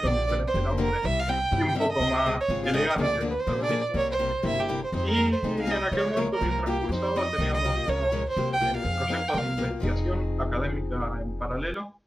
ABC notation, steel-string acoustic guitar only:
X:1
M:4/4
L:1/8
Q:"Swing" 1/4=245
K:Fm
V:1 name="Steel-string acoustic guitar"
[=D,F,B,=DG] z [D,F,B,DG] z [D,F,B,DG] [B,DG] [D,F,B,DG] z | [C,G,C=EG] z [C,G,CEG] z [C,G,CEG] [CEG] [C,G,CEG] z | [D,A,CFA] z [D,A,CFA] z [D,A,CFA] [CFA] [D,A,CFA] z | [=D,F,B,=DA] z [D,F,B,DA] z [D,F,B,DA] [B,DA] [D,F,B,DA] z |
[C,G,B,=EG] z [C,G,B,EG] z [C,G,B,EG] [B,EG] [C,G,B,EG] z | [F,CEA] z [F,CEA] z [F,CEA] [CEA] [F,CEA] z | [D,F,A,DFB] z [D,F,A,DFB] z [C,F,B,FG] z [C,F,B,FG] [B,FG] | [F,CEA] z [F,CEA] z [C,F,B,FG] z [C,F,B,FG] [B,FG] |
[D,F,A,DFB] z [D,F,A,DFB] z [C,F,B,FG] z [C,F,B,FG] [B,FG] | [F,CEA] z [F,CEA] z [C,F,B,FG] z [C,F,B,FG] [B,FG] | [F,CEA]8- | [F,CEA]8 |]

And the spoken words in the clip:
con diferente nombre y un poco más elegante los algoritmos. Y en aquel momento, mientras cursaba, teníamos unos eh, proyectos de investigación académica en paralelo,